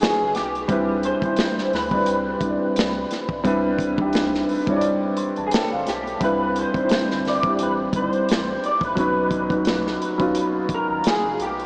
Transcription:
Already playing: grand piano F#3 B3 C#4 D#4 G#4 B4
0.00 clean electric guitar G#4, snare, closed hi-hat
0.21 analog synth bass F#1
0.35 analog synth bass B1, clean electric guitar G4, snare, closed hi-hat
0.55 closed hi-hat
0.68 analog synth bass C2, grand piano G3 C4 D4 E4 B4, kick, closed hi-hat
1.03 clean electric guitar C5, closed hi-hat
1.22 analog synth bass D2, grand piano G3 C4 D4 E4 C5, kick, closed hi-hat
1.36 snare, closed hi-hat
1.58 snare
1.73 analog synth bass D2, clean electric guitar B4, snare, open hi-hat
1.90 grand piano G3 C4 D4 E4 D5, kick
2.06 analog synth bass C2, closed hi-hat
2.40 analog synth bass B1, grand piano G3 C4 D4 E4 C5, kick, closed hi-hat
2.51 grand piano D5
2.76 analog synth bass C2, snare, closed hi-hat
3.11 snare, closed hi-hat
3.29 analog synth bass B1, kick
3.44 analog synth bass C2, grand piano G3 C4 D4 E4 B4, kick, closed hi-hat
3.79 kick, closed hi-hat
3.97 grand piano G3 C4 D4 D#4 G4, kick
4.07 grand piano E4
4.13 snare, closed hi-hat
4.34 snare
4.49 analog synth bass C2, open hi-hat
4.66 analog synth bass C2, grand piano G3 C4 D4 E4 C#5, kick, closed hi-hat
4.77 grand piano D5
4.81 closed hi-hat
5.17 analog synth bass A1, grand piano C6, closed hi-hat
5.36 analog synth bass A1, grand piano A5, closed hi-hat
5.47 clean electric guitar G#4
5.51 clean electric guitar A4, grand piano G5, snare, closed hi-hat
5.72 analog synth bass G1, grand piano F5
5.87 analog synth bass B1, clean electric guitar G4, snare, closed hi-hat
6.07 closed hi-hat
6.20 analog synth bass C2, grand piano G3 C4 D4 E4 B4, clean electric guitar B4, kick, closed hi-hat
6.56 clean electric guitar C5, closed hi-hat
6.74 analog synth bass G1, grand piano G3 C4 D4 D#4 C5, kick, closed hi-hat
6.83 grand piano E4
6.89 analog synth bass G1, snare, closed hi-hat
7.11 analog synth bass G1, snare
7.25 clean electric guitar D5, snare, open hi-hat
7.42 grand piano G3 C4 D4 E4 G4, kick, closed hi-hat
7.59 analog synth bass A1, closed hi-hat
7.63 clean electric guitar B4
7.92 analog synth bass G1, grand piano G3 C4 D4 D#4 D5, clean electric guitar B4, kick, closed hi-hat
8.02 grand piano E4
8.07 clean electric guitar C5
8.13 closed hi-hat
8.29 analog synth bass A1, snare, closed hi-hat
8.64 clean electric guitar D5, closed hi-hat
8.81 analog synth bass A#1, clean electric guitar B4, kick, closed hi-hat
8.95 analog synth bass B1, grand piano F#3 B3 C#4 D#4, kick, closed hi-hat
8.99 grand piano B4
9.31 kick, closed hi-hat
9.49 grand piano F#3 B3 C#4 D#4 F#4, kick, closed hi-hat
9.65 snare, closed hi-hat
9.87 snare
10.02 analog synth bass B1, closed hi-hat
10.18 analog synth bass B1, grand piano F#3 B3 C#4 D#4 F4, kick, closed hi-hat
10.35 closed hi-hat
10.69 analog synth bass G#1, kick, closed hi-hat
10.74 clean electric guitar A#4
10.90 analog synth bass G#1
11.04 clean electric guitar G#4, snare, closed hi-hat
11.24 analog synth bass F#1
11.39 analog synth bass B1, clean electric guitar G4, closed hi-hat
11.59 closed hi-hat

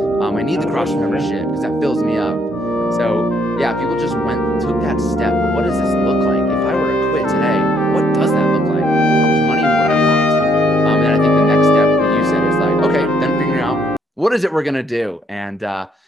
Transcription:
Already playing: french horn G4
0.02 tuba C2, euphonium G3, flugelhorn D#5, cornet D#5
0.29 tuba A#1, euphonium G#3, french horn D4, flugelhorn A#4, cornet F5
0.56 tuba A#1, euphonium G#3, flugelhorn A#4, cornet F5
0.83 tuba D#2, euphonium G3, french horn D4, flugelhorn A#4, cornet G5
1.11 tuba D#2, euphonium G3, flugelhorn A#4, cornet G5
1.39 tuba D#2, euphonium C4, french horn D#4, flugelhorn A#4, cornet G5
1.67 tuba D#2, euphonium A#3, flugelhorn A#4, cornet G5
1.94 tuba D#2, euphonium G#3, flugelhorn A#4, cornet D#5
2.22 tuba D#2, euphonium G3, flugelhorn A#4
2.49 tuba A#1, euphonium F3, french horn A#3, flugelhorn A#4, cornet D5
3.31 cornet C5
3.57 euphonium F3, french horn A#3, flugelhorn A#4, cornet A#4
4.09 tuba D2, euphonium F3, french horn A#3, cornet G4, flugelhorn A#4
4.62 euphonium F3, french horn A#3, cornet F4, flugelhorn A#4
5.16 euphonium F3, french horn A#3, flugelhorn A#4, cornet F5
5.42 flugelhorn A4
5.68 tuba C2, euphonium G3, french horn C4, flugelhorn G4, cornet D#5
6.47 cornet D5
6.73 euphonium G3, french horn C4, flugelhorn G4, cornet C5
7.24 tuba D#2, euphonium G3, french horn C4, flugelhorn G4, cornet A4
7.76 euphonium G3, french horn C4, cornet G4, flugelhorn G4
8.30 euphonium G3, french horn C4, flugelhorn G4, cornet C5
8.58 euphonium F3
8.83 euphonium D#3, french horn A#3, flugelhorn G4, cornet G5
9.63 cornet F5
9.88 euphonium D#3, french horn A#3, flugelhorn G4, cornet D#5
10.40 tuba G#1, euphonium D#3, french horn C4, flugelhorn G#4, cornet D#5
11.19 cornet D5
11.46 cornet D5
11.98 euphonium F3, french horn C4, flugelhorn G#4, cornet C5
12.79 cornet A#4
13.06 euphonium F3, french horn C4, flugelhorn G#4, cornet C5
13.33 flugelhorn G4
13.61 tuba A#1, euphonium F3, french horn D4, flugelhorn F4, cornet G4

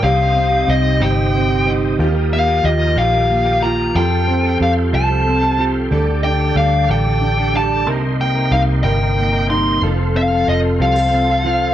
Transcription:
Already playing: steel-string acoustic guitar D4
0.02 fingered electric bass C2, clean electric guitar C3 G3 C4 D#4 G4, tonewheel organ C5 D#5 G5 D#6, lead electric guitar F5
0.18 clean electric guitar C4 D#4 G4
0.36 steel-string acoustic guitar C4
0.51 clean electric guitar C4 D#4 G4
0.67 fingered electric bass C2, clean electric guitar G3 C4 D#4 G4, lead electric guitar D#5
1.00 fingered electric bass G1, clean electric guitar C3 G3 C4 D#4 G4, lead electric guitar G5
1.16 clean electric guitar C4 D#4 G4
1.35 steel-string acoustic guitar C4
1.49 clean electric guitar C4 D#4 G4
1.65 clean electric guitar G3 C4 D#4 G4
1.98 fingered electric bass D#2, clean electric guitar D#3 F3 A#3 F4 G4, tonewheel organ A#4 F5
2.14 clean electric guitar A#3 F4 G4
2.33 steel-string acoustic guitar A#3, lead electric guitar F5
2.47 clean electric guitar A#3 F4 G4
2.63 fingered electric bass D#2, clean electric guitar F3 A#3 F4 G4, lead electric guitar D#5
2.96 fingered electric bass A#1, clean electric guitar D#3 F3 A#3 F4 G4, lead electric guitar F5
3.13 clean electric guitar A#3 F4 G4
3.31 steel-string acoustic guitar A#3
3.45 clean electric guitar A#3 F4 G4
3.62 clean electric guitar F3 A#3 F4 G4, lead electric guitar A#5
3.94 fingered electric bass F2, clean electric guitar F3 C4 G4 A4, tonewheel organ A4 C6, lead electric guitar G5
4.11 clean electric guitar C4 G4 A4
4.28 steel-string acoustic guitar C4
4.43 clean electric guitar C4 G4 A4
4.60 fingered electric bass F2, clean electric guitar F3 C4 G4 A4, lead electric guitar F5
4.93 fingered electric bass C2, clean electric guitar F3 C4 G4 A4, lead electric guitar A5
5.09 clean electric guitar C4 G4 A4
5.26 steel-string acoustic guitar C4
5.41 clean electric guitar C4 G4 A4
5.58 clean electric guitar F3 C4 G4 A4
5.91 fingered electric bass D2, clean electric guitar D3 G3 D4 G4 A4, tonewheel organ A4 D5 D6
6.07 clean electric guitar D4 G4 A4
6.24 steel-string acoustic guitar D4, lead electric guitar G5
6.40 clean electric guitar D4 G4 A4
6.56 fingered electric bass D2, clean electric guitar G3 D4 G4 A4, lead electric guitar F5
6.89 fingered electric bass A1, clean electric guitar D3 G3 D4 G4 A4, lead electric guitar G5
7.05 clean electric guitar D4 G4 A4
7.21 steel-string acoustic guitar D4
7.37 clean electric guitar D4 G4 A4
7.54 clean electric guitar G3 D4 G4 A4, lead electric guitar A5
7.86 fingered electric bass C2, clean electric guitar C3 G3 A#3 D#4 A#4, tonewheel organ A#4 D#5 C6
8.03 clean electric guitar A#3 D#4 A#4
8.20 steel-string acoustic guitar A#3, lead electric guitar G5
8.35 clean electric guitar A#3 D#4 A#4
8.51 fingered electric bass C2, clean electric guitar G3 A#3 D#4 A#4, lead electric guitar F5
8.84 fingered electric bass G1, clean electric guitar C3 G3 A#3 D#4 A#4, lead electric guitar G5
9.00 clean electric guitar A#3 D#4 A#4
9.18 steel-string acoustic guitar A#3
9.33 clean electric guitar A#3 D#4 A#4
9.49 clean electric guitar G3 A#3 D#4 A#4, lead electric guitar C6
9.82 fingered electric bass F1, clean electric guitar F3 C4 F4 A4, tonewheel organ A4 C5 F5
9.98 clean electric guitar C4 F4 A4
10.15 steel-string acoustic guitar C4, lead electric guitar F5
10.30 clean electric guitar C4 F4 A4
10.47 fingered electric bass F1, clean electric guitar F3 C4 F4 A4, lead electric guitar D#5
10.80 fingered electric bass C2, clean electric guitar F3 C4 F4 A4, steel-string acoustic guitar G4, lead electric guitar F5
10.96 clean electric guitar C4 F4 A4
11.12 steel-string acoustic guitar C4
11.29 clean electric guitar C4 F4 A4
11.45 clean electric guitar F3 C4 F4 A4

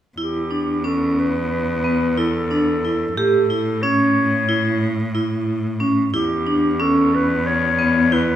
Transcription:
0.18 cello E2, vibraphone E4, clarinet G4
0.51 vibraphone D4
0.84 vibraphone C#4, clarinet A4
1.18 clarinet B4
1.84 vibraphone B3
2.17 vibraphone E4, clarinet A4
2.51 vibraphone D4
2.85 vibraphone E4
3.16 cello A2, vibraphone G4, clarinet A4
3.50 vibraphone E4
3.82 vibraphone C#4, clarinet C#5
4.49 vibraphone E4
5.15 vibraphone E4
5.80 vibraphone C#4
6.13 cello E2, vibraphone E4, clarinet G4
6.47 vibraphone D4
6.80 vibraphone C#4, clarinet A4
7.14 clarinet B4
7.47 clarinet C#5
7.79 vibraphone B3
8.12 vibraphone E4, clarinet B4

